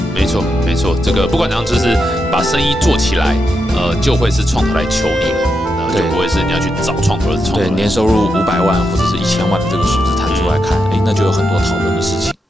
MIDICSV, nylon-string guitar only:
0, 0, Header, 1, 2, 480
1, 0, Start_track
1, 0, Key_signature, 0, "minor"
1, 0, Tempo, 437956
1, 1177, Time_signature, 4, 2, 24, 8
1, 13496, End_track
2, 0, Start_track
2, 0, Title_t, "Nylon-string guitar"
2, 0, Program_c, 0, 24
2, 0, Note_on_c, 0, 47, 58
2, 0, Note_on_c, 0, 53, 54
2, 0, Note_on_c, 0, 57, 58
2, 0, Note_on_c, 0, 62, 73
2, 179, Note_off_c, 0, 53, 0
2, 180, Note_off_c, 0, 57, 0
2, 180, Note_off_c, 0, 62, 0
2, 185, Note_off_c, 0, 47, 0
2, 220, Note_on_c, 0, 52, 60
2, 223, Note_on_c, 0, 60, 66
2, 229, Note_on_c, 0, 62, 65
2, 238, Note_on_c, 0, 68, 60
2, 359, Note_off_c, 0, 60, 0
2, 365, Note_off_c, 0, 62, 0
2, 366, Note_off_c, 0, 68, 0
2, 448, Note_on_c, 0, 60, 67
2, 453, Note_on_c, 0, 62, 60
2, 458, Note_on_c, 0, 68, 75
2, 1134, Note_off_c, 0, 60, 0
2, 1137, Note_off_c, 0, 62, 0
2, 1138, Note_off_c, 0, 68, 0
2, 1155, Note_off_c, 0, 52, 0
2, 1160, Note_on_c, 0, 60, 64
2, 1162, Note_on_c, 0, 57, 61
2, 1168, Note_on_c, 0, 67, 60
2, 1174, Note_on_c, 0, 71, 64
2, 1850, Note_off_c, 0, 60, 0
2, 1853, Note_off_c, 0, 67, 0
2, 1854, Note_off_c, 0, 71, 0
2, 1889, Note_on_c, 0, 60, 62
2, 1894, Note_on_c, 0, 67, 69
2, 1894, Note_on_c, 0, 71, 72
2, 2106, Note_off_c, 0, 57, 0
2, 2135, Note_on_c, 0, 52, 59
2, 2575, Note_off_c, 0, 60, 0
2, 2575, Note_off_c, 0, 71, 0
2, 2576, Note_off_c, 0, 67, 0
2, 2614, Note_on_c, 0, 60, 54
2, 2621, Note_on_c, 0, 67, 61
2, 2621, Note_on_c, 0, 71, 59
2, 3072, Note_off_c, 0, 52, 0
2, 3076, Note_off_c, 0, 60, 0
2, 3078, Note_off_c, 0, 67, 0
2, 3079, Note_off_c, 0, 71, 0
2, 3082, Note_on_c, 0, 47, 59
2, 3089, Note_on_c, 0, 62, 64
2, 3090, Note_on_c, 0, 57, 59
2, 3097, Note_on_c, 0, 65, 61
2, 3400, Note_off_c, 0, 62, 0
2, 3401, Note_off_c, 0, 57, 0
2, 3406, Note_off_c, 0, 65, 0
2, 3560, Note_on_c, 0, 57, 68
2, 3566, Note_on_c, 0, 62, 59
2, 3569, Note_on_c, 0, 65, 69
2, 3877, Note_off_c, 0, 57, 0
2, 3880, Note_off_c, 0, 65, 0
2, 3881, Note_off_c, 0, 62, 0
2, 4026, Note_off_c, 0, 47, 0
2, 4049, Note_on_c, 0, 52, 59
2, 4059, Note_on_c, 0, 56, 62
2, 4067, Note_on_c, 0, 62, 59
2, 4069, Note_on_c, 0, 65, 64
2, 4701, Note_off_c, 0, 56, 0
2, 4707, Note_off_c, 0, 62, 0
2, 4707, Note_off_c, 0, 65, 0
2, 4990, Note_off_c, 0, 52, 0
2, 5005, Note_on_c, 0, 57, 60
2, 5011, Note_on_c, 0, 60, 53
2, 5017, Note_on_c, 0, 67, 53
2, 5696, Note_off_c, 0, 60, 0
2, 5696, Note_off_c, 0, 67, 0
2, 5724, Note_on_c, 0, 60, 58
2, 5731, Note_on_c, 0, 67, 58
2, 5734, Note_on_c, 0, 71, 59
2, 5947, Note_off_c, 0, 57, 0
2, 5976, Note_on_c, 0, 52, 58
2, 6412, Note_off_c, 0, 60, 0
2, 6416, Note_off_c, 0, 67, 0
2, 6416, Note_off_c, 0, 71, 0
2, 6461, Note_on_c, 0, 60, 53
2, 6462, Note_on_c, 0, 67, 57
2, 6471, Note_on_c, 0, 71, 65
2, 6782, Note_off_c, 0, 60, 0
2, 6782, Note_off_c, 0, 67, 0
2, 6787, Note_off_c, 0, 71, 0
2, 6913, Note_off_c, 0, 52, 0
2, 6936, Note_on_c, 0, 52, 58
2, 6944, Note_on_c, 0, 62, 55
2, 6951, Note_on_c, 0, 67, 56
2, 6956, Note_on_c, 0, 70, 65
2, 7248, Note_off_c, 0, 62, 0
2, 7254, Note_off_c, 0, 67, 0
2, 7255, Note_off_c, 0, 70, 0
2, 7420, Note_on_c, 0, 62, 58
2, 7428, Note_on_c, 0, 67, 57
2, 7430, Note_on_c, 0, 70, 65
2, 7728, Note_off_c, 0, 62, 0
2, 7730, Note_off_c, 0, 67, 0
2, 7733, Note_off_c, 0, 70, 0
2, 7874, Note_off_c, 0, 52, 0
2, 7888, Note_on_c, 0, 55, 65
2, 7898, Note_on_c, 0, 45, 62
2, 7898, Note_on_c, 0, 61, 56
2, 7909, Note_on_c, 0, 65, 59
2, 8095, Note_off_c, 0, 55, 0
2, 8099, Note_off_c, 0, 61, 0
2, 8105, Note_off_c, 0, 65, 0
2, 8157, Note_on_c, 0, 55, 65
2, 8159, Note_on_c, 0, 61, 64
2, 8829, Note_off_c, 0, 61, 0
2, 8830, Note_off_c, 0, 55, 0
2, 8835, Note_off_c, 0, 45, 0
2, 8859, Note_on_c, 0, 53, 52
2, 8862, Note_on_c, 0, 60, 56
2, 8864, Note_on_c, 0, 50, 53
2, 8868, Note_on_c, 0, 64, 59
2, 9168, Note_off_c, 0, 53, 0
2, 9169, Note_off_c, 0, 60, 0
2, 9170, Note_off_c, 0, 64, 0
2, 9329, Note_on_c, 0, 53, 55
2, 9337, Note_on_c, 0, 60, 61
2, 9342, Note_on_c, 0, 64, 65
2, 9798, Note_off_c, 0, 50, 0
2, 9806, Note_on_c, 0, 45, 60
2, 10016, Note_off_c, 0, 53, 0
2, 10020, Note_off_c, 0, 60, 0
2, 10021, Note_off_c, 0, 64, 0
2, 10055, Note_on_c, 0, 53, 63
2, 10060, Note_on_c, 0, 60, 62
2, 10739, Note_off_c, 0, 53, 0
2, 10740, Note_off_c, 0, 60, 0
2, 10749, Note_off_c, 0, 45, 0
2, 10777, Note_on_c, 0, 58, 58
2, 10782, Note_on_c, 0, 48, 60
2, 10786, Note_on_c, 0, 64, 63
2, 10788, Note_on_c, 0, 69, 67
2, 11220, Note_off_c, 0, 58, 0
2, 11224, Note_off_c, 0, 64, 0
2, 11225, Note_off_c, 0, 69, 0
2, 11257, Note_on_c, 0, 58, 62
2, 11265, Note_on_c, 0, 64, 59
2, 11265, Note_on_c, 0, 69, 64
2, 11717, Note_off_c, 0, 48, 0
2, 11728, Note_on_c, 0, 43, 58
2, 11940, Note_off_c, 0, 58, 0
2, 11943, Note_off_c, 0, 69, 0
2, 11944, Note_off_c, 0, 64, 0
2, 11962, Note_on_c, 0, 58, 64
2, 11968, Note_on_c, 0, 64, 68
2, 11973, Note_on_c, 0, 69, 64
2, 12413, Note_off_c, 0, 58, 0
2, 12416, Note_off_c, 0, 64, 0
2, 12417, Note_off_c, 0, 69, 0
2, 12450, Note_on_c, 0, 57, 66
2, 12457, Note_on_c, 0, 67, 69
2, 12670, Note_off_c, 0, 43, 0
2, 12694, Note_on_c, 0, 53, 54
2, 12906, Note_off_c, 0, 57, 0
2, 12918, Note_on_c, 0, 57, 60
2, 12921, Note_off_c, 0, 67, 0
2, 12926, Note_on_c, 0, 64, 61
2, 12934, Note_on_c, 0, 67, 75
2, 13496, Note_off_c, 0, 53, 0
2, 13496, Note_off_c, 0, 57, 0
2, 13496, Note_off_c, 0, 64, 0
2, 13496, Note_off_c, 0, 67, 0
2, 13496, End_track
0, 0, End_of_file